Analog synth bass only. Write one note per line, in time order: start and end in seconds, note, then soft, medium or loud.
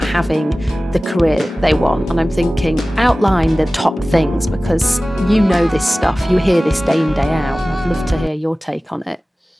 0.00 0.30 G#1 medium
0.53 0.70 G#1 medium
0.68 0.99 F#1 medium
1.20 1.35 G#1 medium
1.57 1.74 F#1 medium
1.72 2.03 E1 loud
2.07 2.78 E1 loud
2.76 3.06 G#1 medium
3.29 3.45 E1 medium
3.44 3.75 F#1 loud
3.99 4.12 F#1 medium
4.14 4.30 G1 medium
4.32 4.46 A1 medium
4.48 4.78 F1 medium
4.82 5.44 F#1 medium
5.52 5.82 G#1 medium
6.04 6.21 G#1 medium
6.19 6.50 F#1 loud
6.71 6.86 G#1 medium
7.08 7.25 F#1 medium
7.23 7.54 E1 medium
7.58 8.27 E1 medium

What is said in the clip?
having the career they want? And I'm thinking, outline the top things because you know this stuff, you hear this day in, day out, and I'd love to hear your take on it.